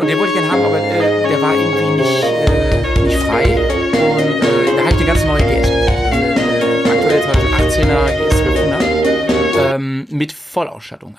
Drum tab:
HH |----------|xxxxxxxxxx|xxxxxxxxxx|xxxxxxxxxx|
SD |----------|------o-o-|------o-o-|------o-o-|
BD |----------|ooo-o-----|ooooo-----|ooo-o-----|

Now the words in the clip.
Und den wollte ich gerne haben, aber äh, der war irgendwie nicht, äh, nicht frei. Und äh, da habe ich eine ganz neue GS gekriegt. Also eine, eine aktuelle 2018er GS 1200 ähm, mit Vollausstattung.